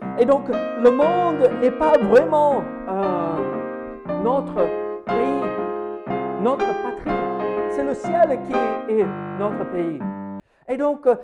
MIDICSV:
0, 0, Header, 1, 2, 480
1, 0, Start_track
1, 0, Key_signature, -3, "minor"
1, 0, Tempo, 497100
1, 17, Time_signature, 4, 2, 24, 8
1, 1937, Tempo, 510204
1, 5297, Tempo, 494234
1, 9980, End_track
2, 0, Start_track
2, 0, Title_t, "Grand piano"
2, 0, Program_c, 0, 0
2, 15, Note_on_c, 0, 36, 69
2, 433, Note_off_c, 0, 36, 0
2, 496, Note_on_c, 0, 58, 52
2, 499, Note_on_c, 0, 60, 47
2, 505, Note_on_c, 0, 63, 53
2, 513, Note_on_c, 0, 75, 92
2, 818, Note_off_c, 0, 75, 0
2, 820, Note_on_c, 0, 72, 88
2, 835, Note_off_c, 0, 58, 0
2, 836, Note_off_c, 0, 60, 0
2, 839, Note_off_c, 0, 63, 0
2, 975, Note_off_c, 0, 72, 0
2, 977, Note_on_c, 0, 31, 76
2, 978, Note_on_c, 0, 70, 87
2, 1393, Note_off_c, 0, 31, 0
2, 1454, Note_on_c, 0, 58, 56
2, 1456, Note_on_c, 0, 60, 54
2, 1459, Note_on_c, 0, 63, 68
2, 1736, Note_off_c, 0, 70, 0
2, 1763, Note_on_c, 0, 70, 88
2, 1790, Note_off_c, 0, 58, 0
2, 1791, Note_off_c, 0, 60, 0
2, 1793, Note_off_c, 0, 63, 0
2, 1926, Note_off_c, 0, 70, 0
2, 1937, Note_on_c, 0, 31, 67
2, 1941, Note_on_c, 0, 67, 72
2, 2130, Note_off_c, 0, 67, 0
2, 2350, Note_off_c, 0, 31, 0
2, 2407, Note_on_c, 0, 58, 53
2, 2414, Note_on_c, 0, 60, 46
2, 2414, Note_on_c, 0, 63, 58
2, 2745, Note_off_c, 0, 58, 0
2, 2748, Note_off_c, 0, 63, 0
2, 2749, Note_off_c, 0, 60, 0
2, 2891, Note_on_c, 0, 31, 67
2, 2897, Note_on_c, 0, 74, 77
2, 2906, Note_on_c, 0, 62, 61
2, 3208, Note_off_c, 0, 74, 0
2, 3212, Note_off_c, 0, 62, 0
2, 3212, Note_on_c, 0, 72, 67
2, 3217, Note_on_c, 0, 60, 58
2, 3217, Note_on_c, 0, 63, 50
2, 3222, Note_on_c, 0, 67, 58
2, 3313, Note_off_c, 0, 31, 0
2, 3356, Note_off_c, 0, 63, 0
2, 3358, Note_off_c, 0, 60, 0
2, 3366, Note_on_c, 0, 58, 53
2, 3370, Note_on_c, 0, 63, 56
2, 3372, Note_on_c, 0, 60, 51
2, 3717, Note_off_c, 0, 58, 0
2, 3719, Note_off_c, 0, 63, 0
2, 3720, Note_off_c, 0, 60, 0
2, 3831, Note_off_c, 0, 72, 0
2, 3836, Note_off_c, 0, 67, 0
2, 3864, Note_on_c, 0, 41, 55
2, 3896, Note_on_c, 0, 74, 66
2, 3898, Note_on_c, 0, 62, 46
2, 4283, Note_off_c, 0, 41, 0
2, 4330, Note_off_c, 0, 74, 0
2, 4331, Note_off_c, 0, 62, 0
2, 4336, Note_on_c, 0, 56, 48
2, 4340, Note_on_c, 0, 63, 48
2, 4345, Note_on_c, 0, 65, 52
2, 4367, Note_on_c, 0, 68, 59
2, 4367, Note_on_c, 0, 75, 69
2, 4371, Note_on_c, 0, 72, 55
2, 4665, Note_off_c, 0, 68, 0
2, 4665, Note_off_c, 0, 75, 0
2, 4667, Note_off_c, 0, 72, 0
2, 4675, Note_off_c, 0, 56, 0
2, 4677, Note_off_c, 0, 63, 0
2, 4679, Note_off_c, 0, 65, 0
2, 4818, Note_on_c, 0, 36, 66
2, 4835, Note_on_c, 0, 77, 101
2, 4839, Note_on_c, 0, 72, 78
2, 4841, Note_on_c, 0, 65, 70
2, 4843, Note_on_c, 0, 68, 82
2, 5133, Note_off_c, 0, 72, 0
2, 5136, Note_off_c, 0, 68, 0
2, 5136, Note_off_c, 0, 77, 0
2, 5138, Note_off_c, 0, 65, 0
2, 5147, Note_on_c, 0, 72, 67
2, 5147, Note_on_c, 0, 75, 75
2, 5150, Note_on_c, 0, 68, 60
2, 5152, Note_on_c, 0, 63, 66
2, 5230, Note_off_c, 0, 36, 0
2, 5284, Note_off_c, 0, 63, 0
2, 5291, Note_on_c, 0, 56, 53
2, 5298, Note_on_c, 0, 63, 46
2, 5302, Note_on_c, 0, 65, 61
2, 5631, Note_off_c, 0, 56, 0
2, 5635, Note_off_c, 0, 63, 0
2, 5637, Note_off_c, 0, 65, 0
2, 5744, Note_off_c, 0, 72, 0
2, 5744, Note_off_c, 0, 75, 0
2, 5746, Note_off_c, 0, 68, 0
2, 5770, Note_on_c, 0, 36, 60
2, 5773, Note_on_c, 0, 48, 62
2, 5806, Note_on_c, 0, 65, 56
2, 5807, Note_on_c, 0, 72, 53
2, 5807, Note_on_c, 0, 77, 70
2, 5809, Note_on_c, 0, 68, 58
2, 6196, Note_off_c, 0, 36, 0
2, 6198, Note_off_c, 0, 48, 0
2, 6246, Note_off_c, 0, 65, 0
2, 6246, Note_off_c, 0, 72, 0
2, 6246, Note_off_c, 0, 77, 0
2, 6247, Note_off_c, 0, 68, 0
2, 6263, Note_on_c, 0, 56, 51
2, 6265, Note_on_c, 0, 63, 44
2, 6266, Note_on_c, 0, 65, 51
2, 6286, Note_on_c, 0, 79, 97
2, 6287, Note_on_c, 0, 67, 78
2, 6587, Note_off_c, 0, 79, 0
2, 6588, Note_off_c, 0, 67, 0
2, 6601, Note_off_c, 0, 56, 0
2, 6602, Note_off_c, 0, 63, 0
2, 6602, Note_off_c, 0, 65, 0
2, 6739, Note_on_c, 0, 36, 75
2, 6764, Note_on_c, 0, 77, 90
2, 6766, Note_on_c, 0, 65, 67
2, 6766, Note_on_c, 0, 68, 66
2, 6767, Note_on_c, 0, 72, 68
2, 7055, Note_off_c, 0, 72, 0
2, 7056, Note_off_c, 0, 68, 0
2, 7061, Note_off_c, 0, 77, 0
2, 7061, Note_on_c, 0, 75, 76
2, 7062, Note_off_c, 0, 65, 0
2, 7066, Note_on_c, 0, 63, 63
2, 7069, Note_on_c, 0, 72, 69
2, 7071, Note_on_c, 0, 68, 66
2, 7153, Note_off_c, 0, 36, 0
2, 7218, Note_off_c, 0, 63, 0
2, 7226, Note_on_c, 0, 56, 57
2, 7229, Note_on_c, 0, 65, 67
2, 7232, Note_on_c, 0, 63, 56
2, 7553, Note_off_c, 0, 56, 0
2, 7554, Note_off_c, 0, 65, 0
2, 7556, Note_off_c, 0, 63, 0
2, 7651, Note_off_c, 0, 75, 0
2, 7655, Note_off_c, 0, 72, 0
2, 7656, Note_off_c, 0, 68, 0
2, 7687, Note_on_c, 0, 36, 67
2, 7690, Note_on_c, 0, 77, 72
2, 7695, Note_on_c, 0, 65, 59
2, 8097, Note_off_c, 0, 36, 0
2, 8128, Note_off_c, 0, 77, 0
2, 8131, Note_off_c, 0, 65, 0
2, 8151, Note_on_c, 0, 58, 55
2, 8154, Note_on_c, 0, 60, 54
2, 8159, Note_on_c, 0, 63, 61
2, 8170, Note_on_c, 0, 79, 86
2, 8173, Note_on_c, 0, 75, 75
2, 8174, Note_on_c, 0, 67, 74
2, 8175, Note_on_c, 0, 72, 71
2, 8359, Note_off_c, 0, 79, 0
2, 8361, Note_off_c, 0, 75, 0
2, 8362, Note_off_c, 0, 67, 0
2, 8363, Note_off_c, 0, 72, 0
2, 8492, Note_off_c, 0, 58, 0
2, 8493, Note_off_c, 0, 60, 0
2, 8496, Note_off_c, 0, 63, 0
2, 8633, Note_on_c, 0, 31, 79
2, 9057, Note_off_c, 0, 31, 0
2, 9111, Note_on_c, 0, 58, 52
2, 9116, Note_on_c, 0, 60, 54
2, 9118, Note_on_c, 0, 63, 58
2, 9456, Note_off_c, 0, 58, 0
2, 9459, Note_off_c, 0, 60, 0
2, 9460, Note_off_c, 0, 63, 0
2, 9596, Note_on_c, 0, 43, 64
2, 9980, Note_off_c, 0, 43, 0
2, 9980, End_track
0, 0, End_of_file